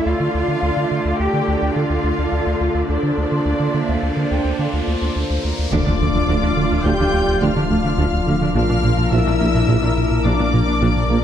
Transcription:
Already playing: A3
0.06 D2 D3 D4 F4 D5 F5, riser
0.20 D3
0.34 D2
0.48 D3
0.62 D2
0.77 D3
0.91 D3
1.05 D2
1.19 D2 G4 G5
1.34 D3
1.48 D2
1.62 D2
1.76 D3 F4 F5
1.90 D2
2.04 D2
2.19 D2
2.32 D2
2.46 D2
2.61 D2
2.75 D2
2.89 D2 A#3 D4 C5 D5
3.03 D3
3.17 D2
3.32 D3
3.45 D2 D5
3.60 D3
3.74 D3 E5
3.89 D2
4.03 D2 F5
4.17 D3
4.31 D2 G5
4.45 D2
4.59 D3 F5
4.73 D2
4.87 D2 D5
5.02 D2
5.16 D2 C5
5.30 D2
5.44 D2 A#4
5.59 D2
5.72 D1 D2 D3 F3 A3 D4 F4 D5 D6, impact
5.86 D2 D3 D4
6.00 D2 D3 A3
6.14 D2 D3 D4
6.28 D2 D3 D4
6.43 D2 D3 D4
6.57 D2 D3 A3
6.71 D2 D3 D4
6.85 D2 D3 D4 G4 G5 G6
6.99 D2 D3 D4
7.13 D2
7.28 D2
7.42 D2 D3 D4 F4 F5 F6
7.56 D3 D4
7.70 D2 D3 A3
7.84 D3 D4
7.98 D2 D3 D4
8.13 D2
8.27 D2 D3 A3
8.41 D3 D4
8.55 A#1 A#2 A#3 D4 F4 A#4 F5 F6
8.69 A#2 D4
8.83 A#1 A#2 A#3
8.97 A#2 D4
9.12 A#1 A#2 D4 E4 E5 E6
9.26 A#2 D4
9.40 A#1 A#2 A#3
9.54 A#2 D4
9.68 A#1 A#2 D4
9.82 A#2 D4
9.98 A#2
10.11 A#2
10.25 A#1 A#2 D4 D5 D6
10.39 A#2 A#3 D4
10.53 A#1 A#2 A#3
10.67 A#2 A#3 D4
10.81 A#1 A#2 D4
10.97 A#2
11.10 A#1 A#2 A#3

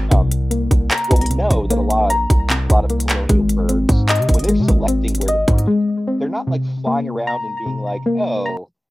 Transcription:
Already playing: G#3 C4 D#5
0.11 C2 C3, kick, closed hi-hat
0.31 closed hi-hat
0.51 A#3, closed hi-hat
0.71 C2, kick, closed hi-hat
0.91 A#5, clap, closed hi-hat
0.98 closed hi-hat
1.04 closed hi-hat
1.11 C2, kick, closed hi-hat
1.16 closed hi-hat
1.21 closed hi-hat
1.26 closed hi-hat
1.30 C3, closed hi-hat
1.51 A#1, kick, closed hi-hat
1.70 A#3, closed hi-hat
1.90 closed hi-hat
2.10 A#5, closed hi-hat
2.30 C2, kick, closed hi-hat
2.50 C3, clap, closed hi-hat
2.70 C2, kick, closed hi-hat
2.90 A#3, closed hi-hat
3.00 closed hi-hat
3.09 clap, closed hi-hat
3.29 G#1 G#3, kick, closed hi-hat
3.49 closed hi-hat
3.69 C4, closed hi-hat
3.89 G#2, kick, closed hi-hat
4.09 D#5, clap, closed hi-hat
4.15 C3, closed hi-hat
4.22 closed hi-hat
4.29 G#1, kick, closed hi-hat
4.34 closed hi-hat
4.39 closed hi-hat
4.44 closed hi-hat
4.49 G#3, closed hi-hat
4.59 C3
4.68 G#1, kick, closed hi-hat
4.88 C4, closed hi-hat
5.08 closed hi-hat
5.15 closed hi-hat
5.21 closed hi-hat
5.28 D#5, closed hi-hat
5.48 G#2, kick, closed hi-hat
5.58 closed hi-hat
5.67 G#3
6.07 C4
6.47 C3
6.87 A#3
7.27 A#5
7.66 C3
8.06 A#3
8.46 A#5

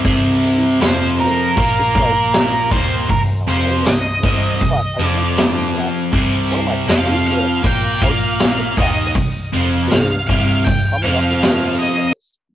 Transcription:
0.04 C1 C2 C3, kick, open hi-hat
0.43 open hi-hat
0.80 F1 F2 F3 C5, snare, open hi-hat
1.19 A#4, open hi-hat
1.57 A#1 A#2 A#3, kick, open hi-hat
1.95 A#1 A#2 A#3, kick, open hi-hat
2.33 snare, open hi-hat
2.71 D#1 D#2 D#3 C5, kick, open hi-hat
3.09 C1 C2 A#4, kick, open hi-hat
3.47 F1 F2 F3 C5, open hi-hat
3.85 C1 C2 D#5, snare, open hi-hat
4.23 C1 C2 C3, kick, open hi-hat
4.61 C1 C2, kick, open hi-hat
4.99 F1 F2 F3, open hi-hat
5.04 D5
5.37 snare, open hi-hat
5.75 open hi-hat
6.12 C1 C2 C3, kick, open hi-hat
6.51 open hi-hat
6.87 F1 F2 F3 F5, snare, open hi-hat
7.26 F5, open hi-hat
7.63 A#1 A#2 A#3 G5, kick, open hi-hat
8.01 A#1 A#2 A#3 F5, kick, open hi-hat
8.40 snare, open hi-hat
8.77 D#1 D#2 D#3 D#5, kick, open hi-hat
9.15 C1 C2, kick, open hi-hat
9.52 F1 F2 F3, open hi-hat
9.90 C1 C2 F5, snare, open hi-hat
10.28 C1 C2 C3 F5, kick, open hi-hat
10.64 C1 C2 G5, kick, open hi-hat
11.02 F1 F2 F3 F5, open hi-hat
11.42 snare, open hi-hat
11.79 D#5, open hi-hat

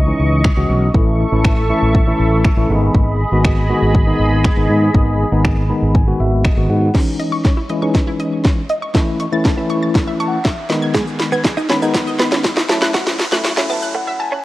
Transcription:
Already playing: C#2 E3 D#5 C#6
0.07 E3 G#3 C#4 D#4
0.20 C#2
0.44 finger snap, kick
0.57 C#2 E3 G#3 C#4 F#4
0.70 B1
0.94 A1 E3 A3 C#4 E4 A4 E5 C#6, kick
1.32 A1 E3 A3 C#4 E4
1.45 finger snap, kick
1.70 E3 A3 C#4 E4
1.82 A1
1.95 kick
2.07 E3 A3 C#4 E4
2.20 A1
2.45 finger snap, kick
2.57 A1 E3 A3 C#4 E4
2.69 G#1 D#3 G#3 B3 D#4 G#4 D#5 B5
2.95 G#1, kick
3.32 G#1 D#3 G#3 B3 F#4
3.45 finger snap, kick
3.69 D#3 G#3 B3 F#4
3.82 G#1
3.95 kick
4.07 D#3 G#3 B3 D#4
4.19 G#1
4.44 finger snap, kick
4.57 G#1 D#3 G#3 B3 D#4
4.70 G#2
4.94 G#1 D#3 G#3 B3 D#4, kick
5.32 G#1 D#3 G#3 B3 D#4
5.45 finger snap, kick
5.70 D#3 G#3 B3 D#4 B5
5.82 G#1
5.95 G#5, kick
6.07 D#3 G#3 B3 F#4
6.20 G#1 E5
6.45 D#5, finger snap, kick
6.57 G#1 D#3 G#3 B3 F#4
6.70 G#2 F#5
6.94 E3 G#3 C#4 D#4, kick, snare, closed hi-hat, crash, riser
7.20 D#5, closed hi-hat
7.32 C#6
7.45 C#4, kick, snare, closed hi-hat
7.57 E4
7.69 E3 G#3 C#4 E4 D#5, closed hi-hat
7.82 E3 G#3 C#4 D#4 C#6
7.95 kick, snare, closed hi-hat
8.07 E4
8.20 D#5, closed hi-hat
8.45 kick, snare, closed hi-hat
8.69 D#5, closed hi-hat
8.82 C#6
8.94 E3 A3 C#4 E4 A4, kick, snare, closed hi-hat
9.20 C#6, closed hi-hat
9.32 E3 A3 C#4 E4 A6
9.45 A4, kick, snare, closed hi-hat
9.57 E3 A3 C#4 E4 E5
9.69 C#6, closed hi-hat
9.82 A6
9.95 kick, snare, closed hi-hat
10.07 E5
10.20 A5 C#6, closed hi-hat
10.28 F#5
10.44 E5, kick, snare, closed hi-hat
10.69 D#3 G#3 B3 D#4 D#5 B5, snare, closed hi-hat
10.82 G#6
10.95 G#3 G#4, kick, snare, closed hi-hat, shaker
11.07 shaker
11.20 B5, muted clean electric guitar stroke, snare, closed hi-hat, shaker
11.32 B3 G#6, shaker
11.44 G#4, muted clean electric guitar stroke, kick, snare, clap, closed hi-hat, shaker
11.57 D#4 D#5, shaker
11.69 D#3 G#3 B3 C#4 D#4 B5, snare, closed hi-hat, shaker
11.82 D#3 G#3 B3 D#4 G#6, shaker
11.94 muted clean electric guitar stroke, kick, snare, closed hi-hat, shaker
12.07 D#5, shaker
12.19 B3 B5, snare, closed hi-hat, shaker
12.32 C#4, snare, shaker
12.44 kick, snare, clap, closed hi-hat, shaker
12.57 D#4, snare, shaker
12.69 F#3 A3 C#4 E4 A5, muted clean electric guitar stroke, snare, closed hi-hat, shaker
12.82 E4 F#6, snare, shaker
12.94 F#4, kick, snare, closed hi-hat, shaker
13.07 snare, shaker
13.19 A5, muted clean electric guitar stroke, snare, open hi-hat, shaker
13.32 F#3 A3 C#4 E4 F#6, snare, shaker
13.44 F#4, muted clean electric guitar stroke, snare, clap, closed hi-hat, shaker
13.57 F#3 A3 C#4 E4 E5, snare, shaker
13.69 B3 E5 A5, open hi-hat, shaker
13.82 F#6, shaker
13.95 A3 F#5
14.07 E5, muted clean electric guitar stroke
14.20 G#5 A5
14.32 C#4

